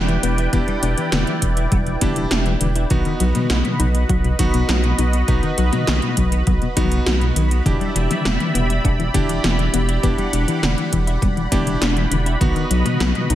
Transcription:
Already playing: E1 E3 D4 E4 G4 B4 D5 G5
0.09 E3, closed hi-hat
0.23 E1 E3 B3, closed hi-hat
0.38 E4, closed hi-hat
0.53 E1 E3 B3 D4 E4 G4, kick, closed hi-hat
0.68 G3, closed hi-hat
0.82 E1 B3 D4, closed hi-hat
0.97 E3, closed hi-hat
1.12 E1 D3 B3, snare, closed hi-hat
1.27 E3, closed hi-hat
1.42 E1 E3, kick, closed hi-hat
1.57 E4, closed hi-hat
1.72 E1 G3 B3, kick, closed hi-hat
1.87 E3, closed hi-hat
2.01 E1 B3 D4 E4 G4, kick, closed hi-hat, mid tom
2.16 E3, closed hi-hat
2.31 E1 B3 D4, snare, closed hi-hat
2.46 E3, closed hi-hat
2.61 E1 D3 E3, closed hi-hat
2.75 E4, closed hi-hat
2.90 B1 B2 D#3 B3 D#4 F#4 B4 D#5 B5, kick, closed hi-hat
3.05 D#3, closed hi-hat
3.20 B1 F#3, closed hi-hat
3.35 B2, closed hi-hat, mid tom
3.50 B1 F#3 B3, snare, closed hi-hat
3.65 B2, closed hi-hat, mid tom
3.79 B1 B2 D#4, closed hi-hat
3.95 B3, closed hi-hat
4.09 B1 F#3 F#4, kick, closed hi-hat
4.24 B2, closed hi-hat
4.39 B1 D#3 F#3 B3 D#4 F#4, kick, closed hi-hat
4.54 B2, closed hi-hat
4.69 B1 F#3, snare, closed hi-hat
4.84 B2, closed hi-hat
4.98 B1 B2 D#4, closed hi-hat
5.13 B3, closed hi-hat
5.28 B1 B2 B3 D#4 F#4, kick, closed hi-hat
5.43 D#3, closed hi-hat
5.58 B1 F#3 F#4, closed hi-hat
5.73 B2, closed hi-hat, mid tom
5.87 B1 D#3 F#3, snare, closed hi-hat
6.02 B2, closed hi-hat
6.17 B1 B2 F#3, kick, closed hi-hat
6.32 B3, closed hi-hat
6.47 B1 F#3 B3, kick, closed hi-hat
6.62 B2, closed hi-hat
6.76 B1 F#3 B3 D#4 F#4, kick, closed hi-hat, mid tom
6.92 B3, closed hi-hat
7.06 B1 D#3 F#4, snare, closed hi-hat
7.21 B2, closed hi-hat
7.36 B1 D#3 F#3, closed hi-hat
7.51 B3, closed hi-hat
7.66 E1 D3 E3 D4 E4 G4 D5 E5, kick, closed hi-hat
7.81 G3, closed hi-hat
7.95 E1 E3 B3, closed hi-hat
8.10 E3, closed hi-hat, mid tom
8.25 E1 G3 B3, snare, closed hi-hat
8.40 E3, closed hi-hat, mid tom
8.55 E1 E3 B3, closed hi-hat
8.70 E4, closed hi-hat
8.84 E1 B3 D4, kick, closed hi-hat
8.99 E3, closed hi-hat
9.14 E1 D3 B3 D4 E4 G4, kick, closed hi-hat
9.29 E3, closed hi-hat
9.44 E1 E3 B3, snare, closed hi-hat
9.59 E3, closed hi-hat
9.73 E1 E3 B3, closed hi-hat
9.89 E4, closed hi-hat
10.03 E1 E3 B3 D4 E4 G4 F#5, kick, closed hi-hat
10.18 G3, closed hi-hat
10.33 E1 B3 D4, closed hi-hat
10.48 E3, closed hi-hat
10.62 E1 D3 B3, snare, closed hi-hat
10.77 E3, closed hi-hat
10.92 E1 E3, kick, closed hi-hat
11.07 E4, closed hi-hat
11.22 E1 G3 B3, kick, closed hi-hat
11.37 E3, closed hi-hat
11.52 E1 B3 D4 E4 G4, kick, closed hi-hat, mid tom
11.66 E3, closed hi-hat
11.81 E1 B3 D4, snare, closed hi-hat
11.96 E3, closed hi-hat
12.11 E1 D3 E3, closed hi-hat
12.26 E4, closed hi-hat
12.41 B1 B2 D#3 B3 D#4 F#4 B4 D#5, kick, closed hi-hat
12.55 D#3, closed hi-hat
12.70 B1 F#3, closed hi-hat
12.85 B2, closed hi-hat, mid tom
13.00 B1 F#3 B3, snare, closed hi-hat
13.15 B2, closed hi-hat, mid tom
13.30 B1 B2 D#4, closed hi-hat

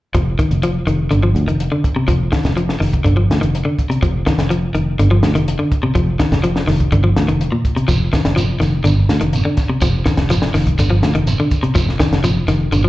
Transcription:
0.14 F1 F3, kick, closed hi-hat
0.39 D#3, kick, closed hi-hat
0.51 F1, closed hi-hat
0.63 F3, closed hi-hat
0.87 F1 D#3, closed hi-hat
1.11 G1 D3, closed hi-hat
1.23 F3
1.35 D2, closed hi-hat
1.47 F1 D#3, closed hi-hat
1.60 closed hi-hat
1.72 D3
1.84 kick, closed hi-hat
1.96 C3, muted fingered electric bass stroke
2.08 F1 F3, kick, closed hi-hat
2.32 D#3, kick, snare, closed hi-hat
2.45 F1, kick, snare, closed hi-hat
2.57 F3, closed hi-hat
2.69 snare
2.80 F1 D#3, open hi-hat
2.93 kick, closed hi-hat
3.04 G1 D3, kick, closed hi-hat
3.17 F3
3.30 D2, snare, closed hi-hat
3.41 F1 D#3, closed hi-hat
3.55 closed hi-hat
3.65 D3
3.79 kick, closed hi-hat
3.89 C3, muted fingered electric bass stroke, closed hi-hat
4.02 F1 F3, kick, closed hi-hat
4.26 D#3, kick, snare, closed hi-hat
4.38 F1, snare, closed hi-hat
4.50 F3, closed hi-hat
4.75 F1 D#3, closed hi-hat
4.99 G1 D3, closed hi-hat
5.11 F3
5.23 D2, snare, closed hi-hat
5.35 F1 D#3, closed hi-hat
5.48 closed hi-hat
5.59 D3
5.72 kick, closed hi-hat
5.83 C3, muted fingered electric bass stroke
5.95 F1 F3, kick, closed hi-hat
6.20 D#3, kick, snare, closed hi-hat
6.32 F1, kick, snare, closed hi-hat
6.44 F3, closed hi-hat
6.56 snare
6.67 F1 D#3, snare, open hi-hat
6.80 kick, closed hi-hat
6.92 G1 D3, kick, closed hi-hat
7.04 F3
7.16 D2, snare, closed hi-hat
7.28 F1 D#3, closed hi-hat
7.41 closed hi-hat
7.52 A#2
7.65 kick, closed hi-hat
7.76 C3, muted fingered electric bass stroke, closed hi-hat
7.88 F1 F3, kick, closed hi-hat, shekere
8.13 D#3, kick, snare, closed hi-hat, shekere
8.25 F1, snare, closed hi-hat
8.36 F3, closed hi-hat, shekere
8.60 F1 D#3, snare, closed hi-hat, shekere
8.84 G1 D3, closed hi-hat, shekere
9.09 D2, snare, closed hi-hat, shekere
9.21 F1 D#3, closed hi-hat
9.33 closed hi-hat, shekere
9.45 D3
9.57 kick, snare, closed hi-hat, shekere
9.69 C3, muted fingered electric bass stroke
9.81 F1 F3, kick, closed hi-hat, shekere
10.06 D#3, kick, snare, closed hi-hat, shekere
10.17 F1, kick, snare, closed hi-hat
10.30 F3, snare, closed hi-hat, shekere
10.42 snare
10.54 F1 D#3, snare, open hi-hat, shekere
10.67 kick, closed hi-hat
10.79 G1 D3, kick, closed hi-hat, shekere
10.90 F3
11.02 D2, snare, closed hi-hat, shekere
11.15 F1 D#3, closed hi-hat
11.27 closed hi-hat, shekere
11.40 D3
11.51 kick, closed hi-hat, shekere
11.63 C3, muted fingered electric bass stroke, closed hi-hat
11.75 F1 F3, kick, closed hi-hat, shekere
11.89 snare
12.00 D#3, kick, snare, closed hi-hat, shekere
12.12 F1, snare, closed hi-hat
12.24 F3, closed hi-hat, shekere
12.48 F1 D#3, snare, closed hi-hat, shekere
12.72 G1 D3, closed hi-hat, shekere
12.84 F3

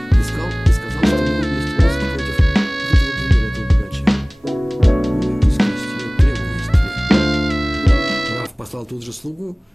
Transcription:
Already playing: B2 A3 D4 F#4 C#5
0.12 A1 G#4, kick, closed hi-hat
0.28 closed hi-hat
0.51 closed hi-hat
0.66 A4, kick, closed hi-hat
0.89 B1, closed hi-hat
1.02 D2 D3 A3 F4 C5, snare
1.06 B4, closed hi-hat
1.12 C5
1.26 closed hi-hat
1.43 A4, closed hi-hat
1.67 closed hi-hat
1.76 C#2 C#3 B3, kick
1.80 E4 B4, closed hi-hat
1.84 C#5
2.00 snare, closed hi-hat
2.18 C#5, closed hi-hat
2.38 D2 C#5, kick, closed hi-hat
2.55 snare, closed hi-hat
2.80 closed hi-hat
2.93 kick, closed hi-hat
3.16 B1, closed hi-hat
3.31 kick, closed hi-hat
3.55 closed hi-hat
3.70 kick, closed hi-hat
3.92 C#2, closed hi-hat
4.07 snare, closed hi-hat
4.30 closed hi-hat
4.44 C#3 B3 E4, closed hi-hat
4.48 F#4
4.71 closed hi-hat
4.80 B1 B2 A3, kick
4.84 D4 C#5, closed hi-hat
5.04 closed hi-hat
5.22 closed hi-hat
5.42 C#2, kick, closed hi-hat
5.59 B4, snare, closed hi-hat
5.83 closed hi-hat
5.99 closed hi-hat
6.19 A1 C#5, kick, closed hi-hat
6.35 closed hi-hat
6.59 closed hi-hat
6.69 E5
6.74 F5, kick, closed hi-hat
6.96 B1, closed hi-hat
7.10 D2 D3 A3 F4, snare
7.14 C5, closed hi-hat
7.34 closed hi-hat
7.50 E5, closed hi-hat
7.74 closed hi-hat
7.83 C#3 B3, kick
7.88 D4 C#5 E5, closed hi-hat
7.95 E4
8.08 snare, closed hi-hat
8.26 closed hi-hat

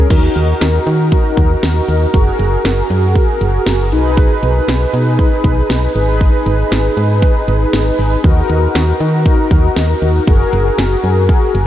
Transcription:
0.10 D#2 D#4 F#4 A#4, kick, closed hi-hat, crash
0.36 D#2, closed hi-hat
0.61 D#2, snare, closed hi-hat
0.87 D#3, closed hi-hat
1.12 kick, closed hi-hat
1.37 D#2, kick, closed hi-hat
1.63 D#2, snare, closed hi-hat
1.88 D#2, closed hi-hat
2.14 F#1 F#4 G#4 A#4, kick, closed hi-hat
2.39 F#1, closed hi-hat
2.65 F#1, snare, closed hi-hat
2.90 F#2, closed hi-hat
3.15 kick, closed hi-hat
3.41 F#1, closed hi-hat
3.66 F#1, snare, closed hi-hat
3.92 B1 D#4 G#4 B4, closed hi-hat
4.17 kick, closed hi-hat
4.43 B1, closed hi-hat
4.68 B1, snare, closed hi-hat
4.93 B2, closed hi-hat
5.19 kick, closed hi-hat
5.44 B1, kick, closed hi-hat
5.70 B1, snare, closed hi-hat
5.95 G#1 D#4 G#4 B4, closed hi-hat
6.21 kick, closed hi-hat
6.46 G#1, closed hi-hat
6.72 G#1, snare, closed hi-hat
6.97 G#2, closed hi-hat
7.22 kick, closed hi-hat
7.48 G#1, closed hi-hat
7.73 G#1, snare, closed hi-hat
7.99 G#1, open hi-hat
8.24 D#2 D#4 F#4 A#4, kick, closed hi-hat
8.50 D#2, closed hi-hat
8.75 D#2, snare, closed hi-hat
9.00 D#3, closed hi-hat
9.26 kick, closed hi-hat
9.51 D#2, kick, closed hi-hat
9.76 D#2, snare, closed hi-hat
10.02 D#2, closed hi-hat
10.27 F#1 F#4 G#4 A#4, kick, closed hi-hat
10.53 F#1, closed hi-hat
10.78 F#1, snare, closed hi-hat
11.04 F#2, closed hi-hat
11.29 kick, closed hi-hat
11.55 F#1, closed hi-hat

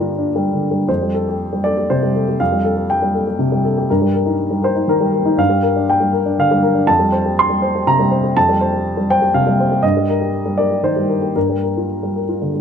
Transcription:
Already playing: G2 D3 G3 D4 A#4
0.00 F4
0.18 D4
0.36 G3
0.53 D3
0.71 G3
0.88 F2 C5
1.02 G3
1.14 A4
1.28 G4
1.53 G3
1.64 A4 D5
1.77 G4
1.90 C3 C5
2.03 G3
2.15 A4
2.29 G4
2.40 F2 F5
2.52 G3
2.65 A4
2.77 G4
2.90 G5
3.02 G3
3.14 A4
3.27 G4
3.39 C3
3.52 G3
3.65 A4
3.77 G4
3.90 G2 A#4
4.02 G3
4.14 A#4
4.26 D#4
4.51 G3
4.62 A#4 C5
4.76 D#4
4.88 D#3 A#4
5.00 G3
5.13 A#4
5.26 D#4
5.37 G2 F5
5.50 G3
5.63 A#4
5.76 D4
5.90 G5
6.00 G3
6.13 A#4
6.26 D4
6.39 D3 F5
6.51 G3
6.63 A#4
6.75 D4
6.87 F2 A5
6.99 G3
7.12 C5
7.26 G4
7.39 C6
7.49 G3
7.62 C5
7.75 G4
7.87 C3 A#5
7.99 G3
8.11 C5
8.24 G4
8.36 F2 A5
8.49 G3
8.61 C5
8.73 G4
8.97 G3
9.10 C5 G5
9.22 G4
9.34 C3 F5
9.47 G3
9.60 C5
9.71 G4
9.83 G2 D#5
9.97 G3
10.10 A#4
10.21 G4
10.46 G3
10.58 A#4 D5
10.71 G4
10.83 D#3 C5
10.97 G3
11.09 A#4
11.22 G4
11.36 G2 A#4
11.50 G3
11.63 A#4
11.77 F4
12.03 G3
12.16 A#4
12.29 F4
12.42 D3
12.54 G3

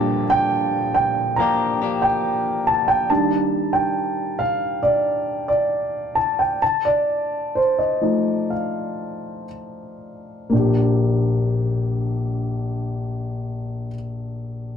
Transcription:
Already playing: A#2 D3 F3 G3 A#3 D4 G4 A5, downlifter
0.30 G5
0.94 G5
1.36 F3 A#3 A#5
1.41 D4 G4
1.82 F3 A#3 D4 G4
2.02 G5
2.67 A5
2.88 G5
3.10 D#3 G3 D4 A5
3.73 G5
4.39 F5
4.83 D5
5.48 D5
6.15 A5
6.39 G5
6.62 A5
6.85 D5
7.55 C5
7.79 D#5
8.01 F3 A3 D#4
8.50 F5
10.50 A#1 A#3 D4
10.56 G4

